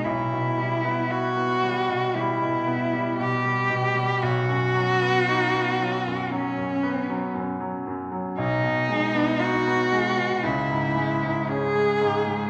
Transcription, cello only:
X:1
M:4/4
L:1/8
Q:1/4=58
K:Elyd
V:1 name="Cello"
E2 F2 E2 =G2 | F4 C2 z2 | [K:G#m] D2 F2 E2 G2 |]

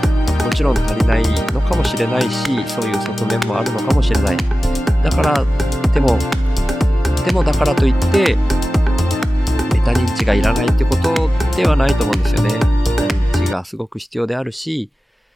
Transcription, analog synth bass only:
X:1
M:4/4
L:1/8
Q:1/4=124
K:Dphr
V:1 name="Analog synth bass" clef=bass
z E,, z E,,, z E,, z B,,, | z8 | z D,, z D,,, z D,, z A,,, | z D,, z D,,, z D,, z A,,, |
z F,, z F,,, z F,, z C,, | z F,, z F,,, z F,, z C,, | z B,,, z B,, z B,,, z F,, |]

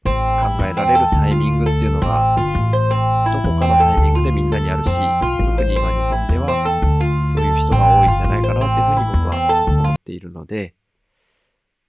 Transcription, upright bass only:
X:1
M:4/4
L:1/8
Q:1/4=168
K:Am
V:1 name="Upright bass" clef=bass
A,,,3 E,,3 D,,2- | D,,3 A,,,2 G,,, A,,,2- | A,,,3 E,,3 D,,2- | D,,3 F,,2 B,,, A,,,2- |
A,,,3 E,,3 D,,2- | D,,3 A,,,2 G,,, A,,,2- | A,,,3 E,,3 D,,2 |]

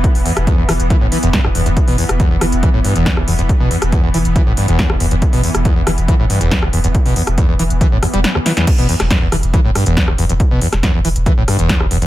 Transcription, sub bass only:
X:1
M:4/4
L:1/16
Q:1/4=139
K:Clyd
V:1 name="Sub bass" clef=bass
z E,,, z E,,, z E,,, E,,, E,,, z E,,, z E,,, z E,,, E,,, E,,, | z E,,, z E,,, z E,,, E,,, E,,, z E,,, z E,,, z E,,, E,,, E,,, | z E,,, z E,,, z E,,, E,,, E,,, z E,,, z E,,, z E,,, E,,, E,,, | z E,,, z E,,, z E,,, E,,, E,,, z E,,, z E,,, z E,,, E,,, E,,, |
z E,,, z E,,, z E,,, E,,, E,,, z E,,, z E,,, z4 | z E,,, z E,,, z E,,, E,,, E,,, z E,,, z E,,, z E,,, E,,, E,,, | z E,,, z E,,, z E,,, E,,, E,,, z E,,, z E,,, z E,,, E,,, E,,, |]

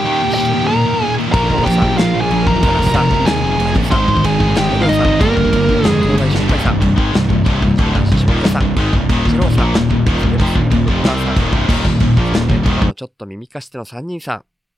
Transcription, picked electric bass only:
X:1
M:4/4
L:1/8
Q:1/4=185
K:Cm
V:1 name="Picked electric bass" clef=bass
z8 | B,,, B,,, B,,, B,,, B,,,2 B,,, E,,, | F,,, F,,, F,,, F,,, E,, F,,, F,,, B,,, | A,,, A,,, A,,, A,,, A,,,2 A,,, A,,, |
G,,, G,,, G,,, G,,, F,, G,,, G,,, G,,, | C,,, C,,, C,,, A,,, C,,, C,,, C,,, C,,, | D,,, C,,, C,,, E,,, C,,, C,,, A,,, C,,, | E,,, E,,, E,,, B,,, E,,, E,,, E,,, E,,, |
F,,, E,,, E,,, F,,, C,,2 E,,, C,,, | E,,, E,,, E,,, B,,, E,,, E,,, E,,, E,,, |]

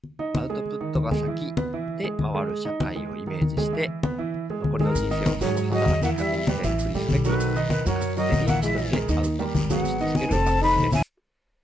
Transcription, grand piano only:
X:1
M:4/4
L:1/8
Q:1/4=196
K:G#m
V:1 name="Grand piano"
z [Dd]2 [G,G]2 [D,D]2 [G,G] | [E,E]2 [B,B] [E,E]2 [G,G]2 [G,G]- | [G,G] [Dd]2 [G,G]2 [D,D]2 [G,G] | [E,E]2 [B,B] [E,E]2 [G,G]2 [G,G] |
z [D,Dd]2 [F,FG]2 [F,FG]2 [E,Ee] | [E,Ee]2 [=G,=GB] [E,Ee]2 [G,G=A]2 [F,FA]- | [F,F=A] [D,Dd]2 [F,F^A]2 [F,FA]2 [E,Ee] | [E,Ee]2 [G,GA] [D,Dd]2 [=G,=GA]2 [F,F^G]- |
[F,FG] [D,Dd]2 [=A,=A^B]2 [A,A=c]2 [E,Ee] |]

